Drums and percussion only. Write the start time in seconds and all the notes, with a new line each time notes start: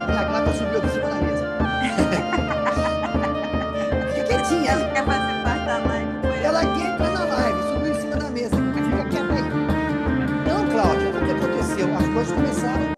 0.08 frame drum
0.46 frame drum
0.84 frame drum
1.03 frame drum
1.22 frame drum
1.60 frame drum
1.99 frame drum
2.18 frame drum
2.37 frame drum
2.76 frame drum
3.14 frame drum
3.34 frame drum
3.53 frame drum
3.92 frame drum
4.31 frame drum
4.50 frame drum
4.69 frame drum
5.07 frame drum
5.46 frame drum
5.66 frame drum
5.85 frame drum
6.24 frame drum
6.62 frame drum
6.81 frame drum
6.99 frame drum
7.38 frame drum
7.76 frame drum
7.95 frame drum
8.14 frame drum
8.33 frame drum
8.52 riq, frame drum
8.74 riq
8.92 frame drum
9.11 riq, frame drum
9.30 frame drum
9.50 riq
9.68 riq, frame drum
9.89 riq
10.06 frame drum
10.26 riq, frame drum
10.46 frame drum
10.66 riq
10.84 riq, frame drum
11.04 riq
11.22 frame drum
11.42 riq, frame drum
11.60 frame drum
11.81 riq
11.99 riq, frame drum
12.37 riq, frame drum
12.57 riq
12.75 riq, frame drum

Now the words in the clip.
a minha gata subiu aqui em cima da mesa. Fica quietinha aí. Ela quer fazer parte da live. Põe ela, ela quer entrar na live, subiu em cima da mesa aqui. Fica quieta aí. Então, Cláudia, o que aconteceu? As coisas começaram,